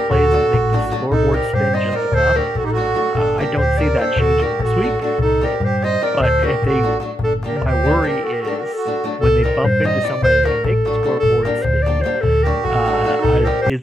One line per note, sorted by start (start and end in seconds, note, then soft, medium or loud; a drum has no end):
0.00 0.12 A#4 medium
0.09 0.37 D2 medium
0.09 0.93 F#4 medium
0.09 0.93 A4 loud
0.09 darbuka dum medium
0.24 darbuka tek soft
0.31 0.43 F#3 medium
0.31 0.43 A3 medium
0.31 0.44 D4 medium
0.31 0.44 F#4 medium
0.31 darbuka tek medium
0.45 darbuka tek soft
0.54 0.89 A1 loud
0.54 darbuka dum loud
0.64 darbuka tek soft
0.73 0.84 F#3 medium
0.73 0.84 A3 medium
0.73 0.84 D4 medium
0.73 0.85 F#4 medium
0.73 darbuka tek medium
0.91 1.03 F#3 medium
0.91 1.03 A3 medium
0.91 1.04 D4 medium
0.91 1.04 F#4 medium
0.91 darbuka tek medium
1.11 1.38 C2 medium
1.11 1.33 D#4 medium
1.11 1.35 A4 loud
1.11 darbuka dum medium
1.32 1.45 G3 medium
1.32 1.45 C4 medium
1.32 1.45 D#4 medium
1.32 1.46 G4 medium
1.32 1.52 G4 medium
1.32 1.55 A#4 medium
1.32 darbuka tek medium
1.53 1.91 G2 medium
1.53 1.75 G4 medium
1.53 1.76 C5 loud
1.53 darbuka dum medium
1.73 1.85 G3 medium
1.73 1.85 C4 medium
1.73 1.86 D#4 medium
1.73 1.86 G4 medium
1.73 1.95 C5 medium
1.73 1.97 D#5 medium
1.73 darbuka tek medium
1.91 2.04 G3 medium
1.91 2.04 C4 medium
1.91 2.04 D#4 medium
1.91 2.05 G4 medium
1.91 2.14 A#4 medium
1.91 darbuka tek medium
1.95 2.16 D5 loud
2.03 darbuka tek soft
2.12 2.39 D2 medium
2.12 2.37 A4 medium
2.12 2.38 C5 loud
2.12 darbuka dum medium
2.34 2.46 F#3 medium
2.34 2.46 A3 medium
2.34 2.47 D4 medium
2.34 2.47 F#4 medium
2.34 2.56 G4 medium
2.34 2.58 A#4 loud
2.34 darbuka tek medium
2.55 2.92 A1 medium
2.55 2.64 F#4 medium
2.55 2.66 A4 medium
2.55 darbuka dum medium
2.64 2.71 D#4 medium
2.64 2.72 G4 medium
2.70 3.16 F#4 medium
2.70 3.15 A4 medium
2.76 2.87 F#3 medium
2.76 2.88 A3 medium
2.76 2.88 D4 medium
2.76 2.88 F#4 medium
2.76 darbuka tek medium
2.95 3.06 F#3 medium
2.95 3.07 A3 medium
2.95 3.07 D4 medium
2.95 3.07 F#4 medium
2.95 darbuka tek medium
3.06 darbuka tek soft
3.15 3.41 G1 medium
3.15 3.38 D4 medium
3.15 3.37 A4 loud
3.15 darbuka dum medium
3.38 3.49 G3 medium
3.38 3.50 A#3 medium
3.38 3.50 D4 medium
3.38 3.57 G4 medium
3.38 3.51 G4 medium
3.38 3.56 A#4 medium
3.38 darbuka tek medium
3.57 3.93 D2 medium
3.57 3.79 G4 medium
3.57 3.79 C5 loud
3.57 darbuka dum medium
3.77 3.89 G3 medium
3.77 3.89 A#3 soft
3.77 3.90 D4 soft
3.77 3.90 G4 medium
3.77 3.99 A#4 medium
3.77 4.00 D5 loud
3.77 darbuka tek medium
3.97 4.09 G3 medium
3.97 4.09 A#3 medium
3.97 4.09 D4 medium
3.97 4.10 G4 medium
3.97 4.18 A4 medium
3.97 4.20 C5 medium
3.97 darbuka tek medium
4.07 darbuka tek soft
4.16 4.42 D2 medium
4.16 4.41 F#4 medium
4.16 4.44 A4 loud
4.16 darbuka dum medium
4.40 4.51 F#3 medium
4.40 4.51 A3 medium
4.40 4.52 D4 soft
4.40 4.52 F#4 medium
4.40 4.61 G4 medium
4.40 4.63 A#4 medium
4.40 darbuka tek medium
4.59 4.94 A1 medium
4.59 5.00 A4 medium
4.59 darbuka dum medium
4.63 5.00 F#4 medium
4.81 4.92 F#3 medium
4.81 4.92 A3 medium
4.81 4.93 D4 medium
4.81 4.93 F#4 medium
4.81 darbuka tek medium
4.92 darbuka tek soft
5.00 5.11 F#3 medium
5.00 5.11 A3 medium
5.00 5.12 D4 medium
5.00 5.18 F#4 medium
5.00 5.18 A4 medium
5.00 darbuka tek medium
5.04 5.13 F#4 medium
5.10 darbuka tek soft
5.18 5.44 C2 medium
5.18 5.42 D#4 medium
5.18 5.46 A4 loud
5.18 darbuka dum medium
5.41 5.52 G3 medium
5.41 5.53 C4 soft
5.41 5.53 D#4 medium
5.41 5.53 G4 medium
5.41 5.62 G4 medium
5.41 5.66 A#4 medium
5.41 darbuka tek medium
5.60 5.96 G2 medium
5.60 5.83 G4 medium
5.60 darbuka dum medium
5.64 5.86 C5 medium
5.82 5.93 G3 medium
5.82 5.93 C4 soft
5.82 5.94 D#4 soft
5.82 5.94 G4 medium
5.82 6.02 C5 medium
5.82 6.05 D#5 loud
5.82 darbuka tek medium
6.01 6.12 G3 medium
6.01 6.12 C4 medium
6.01 6.12 D#4 medium
6.01 6.12 G4 medium
6.01 6.20 A#4 medium
6.01 6.21 D5 medium
6.01 darbuka tek medium
6.13 darbuka tek soft
6.20 6.45 D2 medium
6.20 6.42 A4 medium
6.20 6.46 C5 loud
6.20 darbuka dum medium
6.42 6.53 F#3 medium
6.42 6.53 A3 soft
6.42 6.53 D4 medium
6.42 6.54 F#4 medium
6.42 6.63 G4 medium
6.42 6.66 A#4 medium
6.42 darbuka tek medium
6.62 6.97 A1 medium
6.62 6.98 F#4 medium
6.62 6.97 A4 medium
6.62 darbuka dum medium
6.83 6.94 F#3 medium
6.83 6.94 A3 soft
6.83 6.94 D4 medium
6.83 6.94 F#4 medium
6.83 darbuka tek medium
7.00 7.12 F#3 medium
7.00 7.12 A3 medium
7.00 7.12 D4 medium
7.00 7.13 F#4 medium
7.00 darbuka tek medium
7.11 darbuka tek soft
7.19 7.46 G1 medium
7.19 darbuka dum medium
7.23 7.33 D4 medium
7.23 7.33 A4 medium
7.43 7.55 G3 medium
7.43 7.55 A#3 medium
7.43 7.55 D4 medium
7.43 7.55 G4 medium
7.43 7.57 G4 medium
7.43 darbuka tek medium
7.47 7.58 A#4 medium
7.56 7.63 A#4 medium
7.56 7.67 D5 medium
7.62 7.98 D2 medium
7.62 darbuka dum medium
7.66 8.05 G4 medium
7.66 8.09 C5 loud
7.84 7.94 G3 medium
7.84 7.95 A#3 medium
7.84 7.95 D4 medium
7.84 7.96 G4 medium
8.03 8.13 G3 medium
8.03 8.14 A#3 medium
8.03 8.14 D4 medium
8.03 8.14 G4 medium
8.03 darbuka tek medium
8.07 8.24 G4 medium
8.07 8.24 A#4 medium
8.12 darbuka tek soft
8.23 8.32 F#4 medium
8.23 8.34 A4 medium
8.31 8.40 G4 medium
8.31 8.42 A#4 medium
8.40 8.48 F#4 medium
8.40 8.49 A4 medium
8.45 8.55 F#3 medium
8.45 8.56 A3 soft
8.45 8.57 D4 medium
8.45 8.57 F#4 medium
8.45 8.56 G4 medium
8.45 8.56 A#4 medium
8.55 8.64 F#4 medium
8.55 8.63 A4 medium
8.61 8.72 G4 soft
8.61 8.74 A#4 medium
8.73 9.06 F#4 medium
8.73 9.05 A4 medium
8.85 8.96 F#3 medium
8.85 8.96 A3 soft
8.85 8.96 D4 medium
8.85 8.97 F#4 medium
9.04 9.14 F#3 medium
9.04 9.15 A3 medium
9.04 9.15 D4 soft
9.04 9.15 F#4 medium
9.20 9.48 C2 medium
9.20 9.45 A4 loud
9.20 darbuka dum medium
9.43 9.55 G3 medium
9.43 9.55 C4 medium
9.43 9.56 D#4 medium
9.43 9.56 G4 medium
9.43 9.66 A#4 medium
9.43 darbuka tek medium
9.64 9.99 G2 medium
9.64 9.88 C5 loud
9.64 darbuka dum medium
9.83 9.95 G3 medium
9.83 9.95 C4 medium
9.83 9.95 D#4 soft
9.83 9.96 G4 medium
9.83 10.06 D#5 loud
9.83 darbuka tek medium
10.01 10.14 G3 medium
10.01 10.14 C4 medium
10.01 10.15 D#4 medium
10.01 10.15 G4 medium
10.01 10.23 D5 medium
10.01 darbuka tek medium
10.22 10.48 D2 medium
10.22 10.46 C5 loud
10.22 darbuka dum medium
10.43 10.55 F#3 medium
10.43 10.56 A3 medium
10.43 10.56 D4 medium
10.43 10.57 F#4 medium
10.43 10.65 A#4 loud
10.43 darbuka tek medium
10.64 10.99 A1 medium
10.64 11.19 A4 loud
10.64 darbuka dum loud
10.85 10.96 F#3 medium
10.85 10.97 A3 soft
10.85 10.97 D4 medium
10.85 10.97 F#4 medium
10.85 darbuka tek medium
11.03 11.15 F#3 medium
11.03 11.15 A3 medium
11.03 11.15 D4 medium
11.03 11.16 F#4 medium
11.03 darbuka tek medium
11.14 darbuka tek soft
11.19 11.49 G1 medium
11.19 11.44 A4 loud
11.19 darbuka dum medium
11.43 11.57 G3 medium
11.43 11.57 A#3 medium
11.43 11.57 D4 medium
11.43 11.57 G4 medium
11.43 11.63 A#4 loud
11.43 darbuka tek medium
11.62 11.84 C5 loud
11.62 darbuka dum medium
11.66 12.01 D2 medium
11.83 11.97 G3 medium
11.83 12.03 D5 loud
11.83 darbuka tek medium
11.87 11.97 A#3 medium
11.87 11.98 D4 medium
11.87 11.98 G4 medium
12.02 12.15 G3 medium
12.02 12.16 A#3 medium
12.02 12.16 D4 medium
12.02 12.22 C5 medium
12.06 12.16 G4 medium
12.06 darbuka tek medium
12.15 darbuka tek soft
12.21 12.44 A4 loud
12.21 darbuka dum medium
12.25 12.50 D2 medium
12.35 darbuka tek soft
12.43 12.57 F#3 medium
12.43 12.57 A3 medium
12.43 12.57 D4 medium
12.43 12.57 F#4 medium
12.43 12.64 G4 medium
12.43 12.65 A#4 medium
12.43 darbuka tek medium
12.55 darbuka tek soft
12.62 13.01 A1 loud
12.62 13.23 F#4 medium
12.62 13.21 A4 medium
12.62 darbuka dum medium
12.76 darbuka tek soft
12.86 12.97 F#3 medium
12.86 12.97 A3 medium
12.86 12.97 D4 medium
12.86 12.98 F#4 medium
12.86 darbuka tek medium
13.04 13.16 F#3 medium
13.04 13.16 A3 medium
13.04 13.16 D4 medium
13.04 13.16 F#4 medium
13.04 darbuka tek medium
13.15 darbuka tek soft
13.19 13.37 D#4 medium
13.19 13.44 A4 loud
13.24 13.49 C2 medium
13.24 darbuka dum medium
13.42 13.57 G3 medium
13.42 13.61 G4 medium
13.42 13.47 A4 soft
13.42 13.63 A#4 medium
13.42 13.46 C5 medium
13.46 13.57 C4 medium
13.46 13.58 D#4 soft
13.46 13.58 G4 medium
13.46 darbuka tek medium
13.62 13.70 G4 medium
13.62 13.70 C5 loud
13.66 13.70 G2 medium
13.66 darbuka dum medium